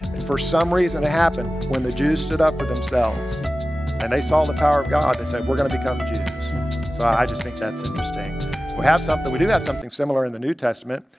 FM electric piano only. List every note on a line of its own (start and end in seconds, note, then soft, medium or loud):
0.00 1.13 F#3 medium
0.00 1.15 F#4 medium
0.00 1.17 A4 medium
0.00 1.19 E5 loud
1.13 1.97 F#3 medium
1.13 1.98 F#4 medium
1.17 1.99 A4 medium
1.17 2.00 E5 loud
1.99 3.11 F#3 medium
1.99 3.12 F#4 medium
2.03 3.13 A4 medium
2.03 3.14 E5 medium
3.14 3.30 F#3 medium
3.14 3.30 F#4 medium
3.14 3.30 A4 medium
3.14 3.31 E5 medium
3.41 4.24 D3 medium
3.41 4.25 B3 medium
3.45 4.26 F#4 medium
3.45 4.27 E5 medium
4.26 5.65 D3 medium
4.26 5.66 B3 medium
4.30 5.68 F#4 medium
4.30 5.69 E5 medium
5.67 6.50 D3 medium
5.67 6.51 B3 medium
5.71 6.52 F#4 medium
5.71 6.53 E5 medium
6.52 7.92 D3 medium
6.52 7.93 B3 medium
6.56 7.94 F#4 medium
6.56 7.95 E5 medium
7.93 8.76 E3 medium
7.93 8.77 D4 medium
7.93 8.78 G4 medium
7.98 8.79 A4 medium
7.98 8.80 F#5 loud
8.78 9.82 E3 medium
8.78 9.82 D4 medium
8.78 9.82 G4 medium
8.83 9.82 A4 medium
8.83 9.82 F#5 medium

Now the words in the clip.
For some reason, it happened when the Jews stood up for themselves and they saw the power of God. They said, We're going to become Jews. So I just think that's interesting. We have something, we do have something similar in the New Testament.